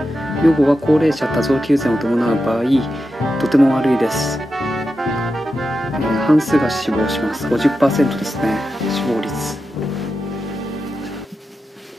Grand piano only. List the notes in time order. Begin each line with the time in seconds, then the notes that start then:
0.19 B1
0.24 C2
0.30 C#2
0.35 D2 D3 G3 A3 G4
0.83 A1 A2 D3 G3 A3 G4
1.29 D2 D3 F#3 A3 F#4
1.78 A1 A2 D3 F#3 A3 F#4
2.25 G1 G2 D3 G3 A#3 G4
2.72 D2 D3 G3 A#3 G4
3.20 C2 C3 D#3 G3 C4 G4
3.67 G1 G2 D#3 G3 C4 G4
4.12 D2 D3 F#3 A3 F#4
4.60 A1 A2 D3 F#3 A3 F#4
5.06 A#1 A#2 C3 F3 A#3 F4
5.53 F1 F2 C3 F3 A#3 F4
5.83 F#1
5.89 G1
5.94 G#1
6.00 A1 A2 C#3 G3 A3 E4
6.46 E1 E2 C#3 G3 A3 E4
6.94 D2 D3 G3 A#3 G4
7.40 D2 D3 F#3 A3 F#4
7.87 G1 G2 D3 G3 A#3 G4
8.34 D2 D3 G3 A#3 G4
8.80 G1 G2 D3 G3 A#3 G4
9.29 D2 D3 G3 A#3 G4
9.74 G1 G2 D3 G3 A#3 G4